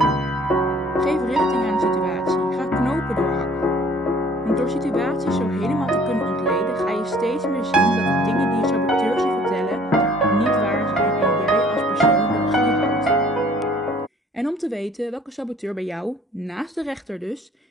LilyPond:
\new Staff \with { instrumentName = "Grand piano" } { \time 4/4 \key fis \major \tempo 4 = 52 << { b''4 ais''2~ ais''8 r8 | r8 dis''8 cis''4 gis''4 fis''4 | eis''16 cis''16 dis''8 eis''16 cis''16 dis''8 eis''8 fis''8 eis''4 | } \\ { \tuplet 3/2 { cis,8 <fis cis' fis'>8 <fis cis' fis'>8 <fis cis' fis'>8 <fis cis' fis'>8 <fis cis' fis'>8 cis,8 <eis cis' gis'>8 <eis cis' gis'>8 <eis cis' gis'>8 <eis cis' gis'>8 <eis cis' gis'>8 } | fis,16 cis16 fis16 cis'16 ais'16 fis'16 ais'16 cis'16 fis,16 cis16 fis16 cis'16 ais'16 fis'16 ais'16 cis'16 | gis,,16 gis,16 b16 cis'16 gis'16 b'16 gis'16 cis'16 gis,,16 gis,16 b16 cis'16 gis'16 b'16 gis'16 cis'16 | } >> }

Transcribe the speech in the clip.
Geef richting aan een situatie. Ga knopen doorhakken. Want door situaties zo helemaal te kunnen ontleden, ga je steeds meer zien dat de dingen die je saboteurs je vertellen niet waar zijn en jij als persoon de regie houdt. En om te weten welke saboteur bij jou, naast de rechter dus,